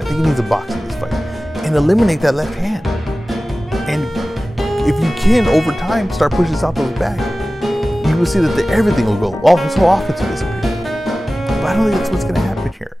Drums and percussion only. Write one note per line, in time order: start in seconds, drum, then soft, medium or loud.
0.01 kick medium
0.01 closed hi-hat medium
0.24 kick medium
0.24 snare loud
0.24 closed hi-hat medium
0.46 closed hi-hat medium
0.68 snare loud
0.68 closed hi-hat medium
0.89 kick medium
0.89 closed hi-hat medium
1.11 kick loud
1.11 snare loud
1.11 closed hi-hat medium
1.33 closed hi-hat medium
1.55 snare loud
1.55 closed hi-hat medium
1.75 kick medium
1.75 closed hi-hat medium
1.98 kick medium
1.98 snare loud
1.98 closed hi-hat medium
2.20 closed hi-hat medium
2.42 snare medium
2.42 closed hi-hat medium
2.63 closed hi-hat medium
2.85 kick loud
2.85 snare loud
2.85 crash medium
3.07 kick medium
3.07 closed hi-hat medium
3.28 snare loud
3.28 closed hi-hat medium
3.49 kick medium
3.49 closed hi-hat medium
3.72 kick medium
3.72 snare loud
3.72 closed hi-hat medium
3.93 closed hi-hat medium
4.15 snare loud
4.15 closed hi-hat medium
4.36 kick medium
4.36 snare soft
4.36 closed hi-hat medium
4.58 kick loud
4.58 snare loud
4.58 closed hi-hat medium
4.80 kick medium
4.80 closed hi-hat medium
5.01 snare loud
5.01 closed hi-hat medium
5.22 kick medium
5.22 closed hi-hat medium
5.44 kick loud
5.44 snare loud
5.44 closed hi-hat loud
5.66 closed hi-hat medium
5.88 snare loud
5.88 closed hi-hat medium
6.09 kick medium
6.09 closed hi-hat medium
6.31 kick loud
6.31 snare loud
6.31 closed hi-hat medium
6.53 kick medium
6.53 closed hi-hat medium
6.75 snare loud
6.75 closed hi-hat medium
6.96 kick medium
6.96 closed hi-hat medium
7.18 kick medium
7.18 snare loud
7.18 closed hi-hat loud
7.40 closed hi-hat medium
7.61 snare loud
7.61 closed hi-hat medium
7.83 kick medium
7.83 snare soft
7.83 closed hi-hat medium
8.04 kick loud
8.04 snare loud
8.04 closed hi-hat medium
8.26 kick medium
8.26 closed hi-hat medium
8.47 snare loud
8.47 closed hi-hat medium
8.68 kick medium
8.68 closed hi-hat medium
8.90 kick medium
8.90 snare loud
8.90 closed hi-hat medium
9.11 closed hi-hat medium
9.76 kick loud
9.76 snare loud
9.76 crash medium
9.98 closed hi-hat medium
10.20 snare loud
10.20 closed hi-hat medium
10.40 kick medium
10.40 closed hi-hat medium
10.62 kick loud
10.62 snare loud
10.62 closed hi-hat loud
10.84 closed hi-hat medium
11.06 snare loud
11.06 closed hi-hat medium
11.27 kick medium
11.27 closed hi-hat medium
11.49 kick loud
11.49 snare loud
11.49 closed hi-hat medium
11.70 closed hi-hat medium
11.92 snare loud
11.92 closed hi-hat medium
12.12 kick medium
12.12 closed hi-hat medium
12.35 kick loud
12.35 snare loud
12.35 closed hi-hat loud
12.57 closed hi-hat medium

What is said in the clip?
I think he needs a box in this fight and eliminate that left hand. And if you can over time start pushing Santos back, you will see that the, everything will go. All his whole offense will disappear. But I don't think that's what's going to happen here.